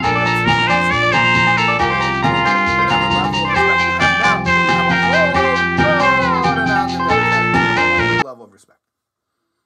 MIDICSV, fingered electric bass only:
0, 0, Header, 1, 2, 480
1, 0, Start_track
1, 0, Key_signature, -1, "major"
1, 0, Tempo, 441501
1, 34, Time_signature, 4, 2, 24, 8
1, 8938, End_track
2, 0, Start_track
2, 0, Title_t, "Fingered electric bass"
2, 0, Program_c, 0, 33
2, 34, Note_on_c, 0, 34, 83
2, 717, Note_off_c, 0, 34, 0
2, 759, Note_on_c, 0, 41, 80
2, 985, Note_off_c, 0, 41, 0
2, 993, Note_on_c, 0, 34, 88
2, 1222, Note_off_c, 0, 34, 0
2, 1251, Note_on_c, 0, 34, 82
2, 1926, Note_off_c, 0, 34, 0
2, 1957, Note_on_c, 0, 36, 85
2, 2640, Note_off_c, 0, 36, 0
2, 2683, Note_on_c, 0, 43, 73
2, 2907, Note_off_c, 0, 43, 0
2, 2924, Note_on_c, 0, 36, 88
2, 3148, Note_off_c, 0, 36, 0
2, 3157, Note_on_c, 0, 36, 77
2, 3840, Note_off_c, 0, 36, 0
2, 3879, Note_on_c, 0, 41, 84
2, 4560, Note_off_c, 0, 41, 0
2, 4610, Note_on_c, 0, 36, 77
2, 4831, Note_off_c, 0, 36, 0
2, 4840, Note_on_c, 0, 41, 89
2, 5066, Note_off_c, 0, 41, 0
2, 5085, Note_on_c, 0, 41, 80
2, 5764, Note_off_c, 0, 41, 0
2, 5801, Note_on_c, 0, 41, 90
2, 6482, Note_off_c, 0, 41, 0
2, 6524, Note_on_c, 0, 36, 80
2, 6748, Note_off_c, 0, 36, 0
2, 6757, Note_on_c, 0, 41, 93
2, 6985, Note_off_c, 0, 41, 0
2, 7000, Note_on_c, 0, 41, 73
2, 7681, Note_off_c, 0, 41, 0
2, 7720, Note_on_c, 0, 34, 91
2, 8401, Note_off_c, 0, 34, 0
2, 8434, Note_on_c, 0, 41, 78
2, 8663, Note_off_c, 0, 41, 0
2, 8684, Note_on_c, 0, 34, 87
2, 8908, Note_off_c, 0, 34, 0
2, 8938, End_track
0, 0, End_of_file